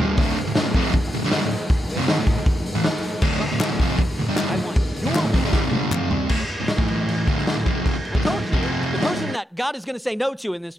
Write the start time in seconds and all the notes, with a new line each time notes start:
Already playing: G2
0.00 D3 G3
0.17 D2 A2 D3, kick, open hi-hat
0.36 muted distorted electric guitar stroke, open hi-hat
0.47 D2 A2
0.55 G2 D3, snare, open hi-hat
0.66 D2 A2
0.73 F2 C3 F3, kick, open hi-hat
0.93 muted distorted electric guitar stroke, kick, open hi-hat
1.13 D2 A2, open hi-hat
1.24 G2 D3 G3
1.31 snare, open hi-hat
1.42 D2 A2
1.51 open hi-hat
1.70 kick, open hi-hat
1.89 open hi-hat
1.97 F2 C3
2.08 G#2 D#3, snare, open hi-hat
2.18 D2 A2
2.27 kick, open hi-hat
2.38 muted distorted electric guitar stroke
2.46 kick, open hi-hat
2.66 open hi-hat
2.75 A2 E3
2.84 muted distorted electric guitar stroke, snare, open hi-hat
3.03 open hi-hat
3.22 D2 A2 D3, kick, crash
3.42 muted distorted electric guitar stroke, open hi-hat
3.52 D2 A2
3.60 G2 D3, snare, clap, open hi-hat
3.72 D2 A2
3.80 F2 C3 F3, kick, open hi-hat
3.98 muted distorted electric guitar stroke, kick, open hi-hat
4.18 D2 A2, open hi-hat
4.29 G2 D3 G3
4.36 snare, clap, open hi-hat
4.48 D2 A2
4.56 open hi-hat
4.76 kick, open hi-hat
4.96 open hi-hat
5.06 F2 C3
5.13 G#2 D#3, snare, clap, open hi-hat
5.24 D2 A2
5.34 F2 C3, kick, open hi-hat
5.44 G2 D3 G3
5.53 kick, snare
5.63 F2 C3
5.71 G2 D3 G3, high tom
5.91 F2 C3 F3, clap, mid tom
6.11 C3 G3 C4, floor tom
6.28 D2 A2, kick, crash
6.38 muted distorted electric guitar stroke, snare
6.48 crash
6.60 D2 A2
6.68 muted distorted electric guitar stroke, snare, crash
6.77 A2 E3 A3, kick
6.88 crash
7.09 crash
7.27 D2 A2 D3, kick, crash
7.38 snare
7.47 snare, crash
7.56 D2 A2
7.66 F2 C3 F3, kick, crash
7.86 kick, crash
7.96 muted distorted electric guitar stroke
8.05 crash
8.15 D2 A2, kick
8.25 D2 A2, snare, crash
8.44 crash
8.52 F2 C3 F3, kick
8.62 crash
8.83 crash
8.94 snare
9.01 G2 D3, snare, crash
9.11 D2 A2
9.22 crash